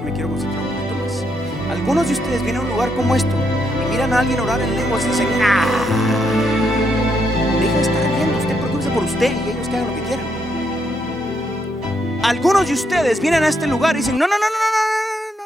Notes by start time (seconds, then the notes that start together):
Already playing: E4
0.01 G1 G2 G3 B3 G4
0.23 E4
0.40 B3 D4 D5 E5 B5
0.61 C4
0.77 G1 B3 C4 E4
0.97 B4
1.14 B3 C5 D5 E5 B5
1.32 E3 E4 B4
1.51 G1 D3 F#3 D4 F#4
1.71 E4
1.88 B3 C4 D5 E5 B5
2.08 C4
2.24 G1 B3 E4
2.45 B4
2.61 D4 D5 E5 B5
2.65 C5
2.82 B4
2.97 G1 G2 E3 C4 E4 C5 E5 B5
3.18 E4
3.34 C3 C4 C5 E5 B5
3.54 D4
3.71 G1 C4 D4 E4
3.91 B4
4.08 C4 C5 E5 B5
4.27 B4
4.43 G1 G3 G4
4.61 E4
4.79 B3 C4 B4 C5 E5 B5
4.98 D4
5.15 G1 C4 E4
5.35 B4
5.51 C5 E5 B5
5.70 B4
5.88 A1 A2 A3 C4 A4 C5 E5 A5
6.07 E4
6.24 C4 D4
6.42 D4
6.60 C4 E4
6.79 A4
6.97 C4 B4
7.16 A4
7.34 E3 G3 C4 G4
7.52 E4
7.71 C4 E4
7.89 D4
8.07 F#1 C4 D4 E4
8.27 A4
8.46 C4 B4
8.65 A4
8.82 E1 E2 G3 G4 E5 G5 B5
9.03 E4
9.21 B3
9.41 C4
9.55 F#3 B3 E4 F#4 B5
9.59 B3 E5 G5
9.77 G4
9.95 A3 A4
10.16 G4
10.33 B2 B3
10.53 E4
10.70 B3
10.89 C4
11.07 A3 B3 E4
11.28 G4
11.45 G3 A4
11.66 G4
11.82 G1 G2 B3 B4 E5 G5 B5
12.03 E4
12.19 G1 B3 D4 E5 G5 B5
12.40 C4
12.56 G1 B3 E4 E5 G5 B5
12.76 G4
12.94 G1 A3 A4 E5 G5 B5
13.13 F#3 F#4 G4
13.31 G1 D3 G3 E4 G4 E5 G5 B5
13.49 E4
13.67 G1 B3 E5 G5 B5
13.86 A3 C4 A4
14.04 G1 B3 D4 E4 B4 E5 G5 B5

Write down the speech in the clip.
me quiero concentrar un poquito más. Algunos de ustedes vienen a un lugar como esto y miran a alguien orar en lenguas y dicen, nah, deje de estar viendo, usted preocúpese por usted y ellos que hagan lo que quieran. Algunos de ustedes vienen a este lugar y dicen, no, no, no, no, no, no,